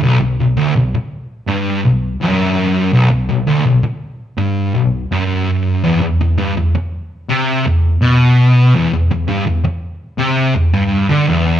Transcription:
X:1
M:4/4
L:1/16
Q:1/4=83
K:Bm
V:1 name="Distorted electric guitar" clef=bass
B,,, B,,, B,,, D,, B,,, z3 G,,2 B,,,2 F,,4 | B,,, B,,, B,,, D,, B,,, z3 G,,2 B,,,2 F,,4 | E,, E,, E,, G,, E,, z3 =C,2 E,,2 B,,4 | E,, E,, E,, G,, E,, z3 =C,2 E,, G,,2 D, E,,2 |]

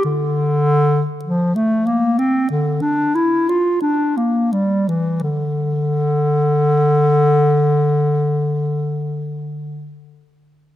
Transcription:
X:1
M:4/4
L:1/16
Q:1/4=44
K:Dm
V:1 name="Clarinet"
D,4 F, A, B, C D, D E F D B, G, E, | D,16 |]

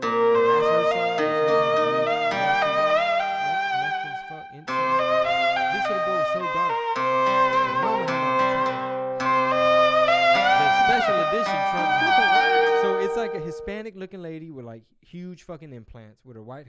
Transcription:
X:1
M:4/4
L:1/8
Q:1/4=105
K:none
V:1 name="Erhu"
_B c _e f e3 f | g _e f g4 z | c _e f g e2 c _B | c3 _B c3 z |
c _e2 f g2 e2 | g6 z2 |]
V:2 name="Guzheng" clef=bass
_B,,4 _E, _B, _E2 | G,6 z2 | C,6 z2 | C, G, C2 C, G, C2 |
C,4 G,4 | G, _E G _B _e4 |]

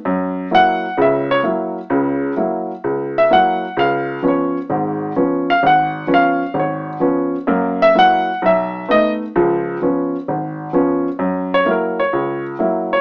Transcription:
X:1
M:4/4
L:1/8
Q:"Swing" 1/4=129
K:C#dor
V:1 name="Grand piano"
z2 f2 e c z2 | z4 z e f2 | ^e2 c z4 e | f2 ^e2 c z3 |
z e f2 e2 d z | z8 | z c A c2 z2 c |]
V:2 name="Grand piano" clef=bass
F,,2 [F,A,E] z [C,,C,]2 [F,A,E] z | [C,,C,]2 [F,A,E] z C,,2 [F,A,E] z | C,,2 [^E,B,C] z [G,,,G,,]2 [E,B,C] z | G,,,2 [^E,B,C] z G,,,2 [E,B,C] z |
[F,,A,]2 [F,A,E] z B,,,2 [=A,B,D] z | [C,,^E,]2 [E,B,C] z G,,,2 [E,B,C] z | F,,2 [F,A,E] z C,,2 [F,A,E] z |]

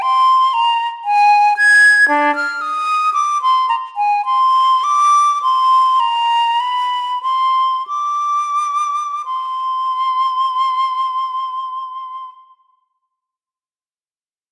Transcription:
X:1
M:4/4
L:1/16
Q:1/4=50
K:Cm
V:1 name="Flute"
c'2 b z a2 a'2 D f' e'2 d' c' b a | c'2 d'2 c'2 b2 =b2 c'2 d'4 | c'16 |]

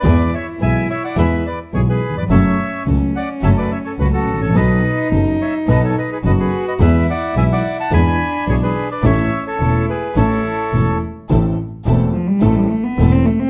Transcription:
X:1
M:4/4
L:1/16
Q:1/4=107
K:A
V:1 name="Bandoneon"
[Bd]2 [ce]2 [eg]2 [ce] [df] [Be]2 [Bd]2 [Gc] [GB]2 [Bd] | [ce]4 z2 [df]2 [ce] [Bd] [ce] [Ac] [FB] [FA]2 [Ac] | [B^d]4 z2 [ce]2 [Bd] [Ac] [Bd] [GB] [Bd] [GB]2 [Bd] | [Be]2 [df]2 [eg] [df]2 [fa] [gb]4 [Gc] [GB]2 [Bd] |
[ce]3 [Ac]3 [GB]2 [Ac]6 z2 | [K:Am] z16 |]
V:2 name="String section"
[B,EG]2 z2 [B,EG]2 z2 [B,EG]2 z2 [B,EG]2 z2 | [CFA]2 z2 [CFA]2 z2 [CFA]2 z2 [CFA]2 z2 | [B,^DA]2 z2 [B,DA]2 z2 [B,DA]2 z2 [B,DA]2 z2 | [B,EG]2 z2 [B,EG]2 z2 [B,EG]2 z2 [B,EG]2 z2 |
[CEA]2 z2 [CEA]2 z2 [CEA]2 z2 [CEA]2 z2 | [K:Am] [CEA]2 z2 [CEA]2 z2 [CEA]2 z2 [CEA]2 z2 |]
V:3 name="Cello"
E12- E2 z2 | C16 | ^D12 F4 | E8 D8 |
C4 E4 E6 z2 | [K:Am] z6 F, G, A, G, A, B,2 C A, C |]
V:4 name="Grand piano" clef=bass
[E,,E,G,B,G]2 z2 [B,,,B,,E,G,B,G]2 z2 [E,,E,G,B,G]2 z2 [B,,,B,,E,G,B,G]2 z/2 ^D,,/2 E,,/2 =F,,/2 | [F,,F,A,CA]2 z2 [C,,C,F,A,CA]2 z2 [F,,F,A,CA]2 z2 [C,,C,F,A,CA]2 z/2 G,,,/2 A,,,/2 _B,,,/2 | [B,,,B,,F,B,^DA]2 z2 [F,,,F,,F,B,DA]2 z2 [B,,,B,,F,B,DA]2 z2 [F,,,F,,F,B,DA]2 z2 | [E,,E,G,B,G]2 z2 [B,,,B,,E,G,B,G]2 z2 [E,,E,G,B,G]2 z2 [B,,,B,,E,G,B,G]2 z2 |
[A,,,A,,E,A,CA]2 z2 [E,,,E,,E,A,CA]2 z2 [A,,,A,,E,A,CA]2 z2 [E,,,E,,E,A,CA]2 z2 | [K:Am] [A,,,A,,E,A,CA]2 z2 [E,,,E,,E,A,CA]2 z2 [A,,,A,,E,A,CA]2 z2 [E,,,E,,E,A,CA]2 z2 |]
V:5 name="Double bass" clef=bass
E,,2 z2 B,,,2 z2 E,,2 z2 B,,,2 z2 | F,,,2 z2 C,,2 z2 F,,,2 z2 C,,2 A,,,2 | B,,,2 z2 F,,,2 z2 B,,,2 z2 F,,,2 z2 | E,,2 z2 B,,,2 z2 E,,2 z2 B,,,2 z2 |
A,,,2 z2 E,,,2 z2 A,,,2 z2 E,,,2 z2 | [K:Am] A,,,2 z2 E,,,2 z2 A,,,2 z2 E,,,2 z2 |]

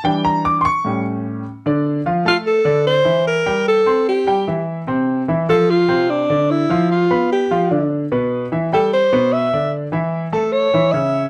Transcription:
X:1
M:4/4
L:1/8
Q:1/4=149
K:Dm
V:1 name="Alto saxophone"
z8 | z3 F A2 c2 | B2 A2 G3 z | z3 A F2 D2 |
E2 F2 G3 z | z3 A c2 e2 | z3 A ^c2 e2 |]
V:2 name="Grand piano"
g b d' [c'^c']2 z3 | [D,Dd]2 [F,Ff] [A,Aa]2 [D,Dd]2 [E,Ee]- | [E,Ee] [G,Gg]2 [Ccc']2 [G,Gg] [E,Ee]2 | [C,Cc]2 [E,Ee] [F,Ff]2 [C,Cc]2 [D,Dd]- |
[D,Dd] [F,Ff]2 [=B,=B=b]2 [F,Ff] [D,Dd]2 | [=B,,=B,=B]2 [E,Ee] [G,Gg]2 [B,,B,B]2 [D,Dd]- | [D,Dd] [E,Ee]2 [A,Aa]2 [E,Ee] [^C,^C^c]2 |]
V:3 name="Grand piano" clef=bass
[E,G,D]3 z [A,,G,^C]3 z | z8 | z8 | z8 |
z8 | z8 | z8 |]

